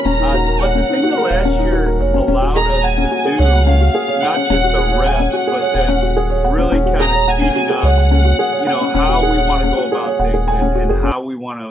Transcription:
<<
  \new Staff \with { instrumentName = "Violin section" } { \time 4/4 \key des \mixolydian \tempo 4 = 108 bes''4 ges''2 r4 | r8 bes''8 aes''4 ges''8 f''4 ges''8~ | ges''4 aes''8 ges''2 r8 | r8 bes''8 aes''4 ges''4. ges''8~ |
ges''2. r4 | }
  \new Staff \with { instrumentName = "Felt piano" } { \time 4/4 \key des \mixolydian des'16 ees'16 ges'16 bes'16 des''16 des'16 ees'16 ges'16 bes'16 des''16 des'16 ees'16 ges'16 bes'16 des''16 des'16 | des'16 ges'16 aes'16 des''16 ges''16 des'16 ges'16 aes'16 des''16 ges''16 des'16 ges'16 aes'16 des''16 ges''16 des'16 | des'16 ges'16 aes'16 des''16 ges''16 des'16 ges'16 aes'16 des''16 ges''16 des'16 ges'16 aes'16 des''16 ges''16 des'16 | des'16 ges'16 aes'16 des''16 ges''16 des'16 ges'16 aes'16 des''16 ges''16 des'16 ges'16 aes'16 des''16 ges''16 des'16 |
des'16 ges'16 aes'16 des''16 ges''16 des'16 ges'16 aes'16 des''16 ges''16 aes'16 aes''16 des'16 ges'16 aes'16 des'16 | }
  \new Staff \with { instrumentName = "Sub bass" } { \clef bass \time 4/4 \key des \mixolydian ees,,4. r8. ees,,4~ ees,,16 f,,8 | ees,,4. r8 des,4 r4 | ees,,4. r8. ees,,4.~ ees,,16 | ees,,4. r8 des,4 r4 |
ees,,4. r8. ees,,4~ ees,,16 f,,8 | }
>>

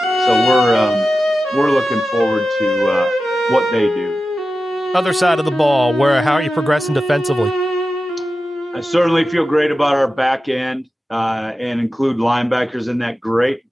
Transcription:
\new Staff \with { instrumentName = "Viola" } { \time 3/4 \key ges \lydian \tempo 4 = 52 << { \tuplet 3/2 { ges''4 ees''8~ ees''8 des''4 } c''4 | bes'8 aes'8 ges'4 ees'4 | ges'4 f'4. r8 | } \\ { ges'8 r2 r8 | r2. | r2. | } >> }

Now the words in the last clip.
So we're um, we're looking forward to uh, what they do. Other side of the ball, where how are you progressing defensively? I certainly feel great about our back end uh, and include linebackers in that great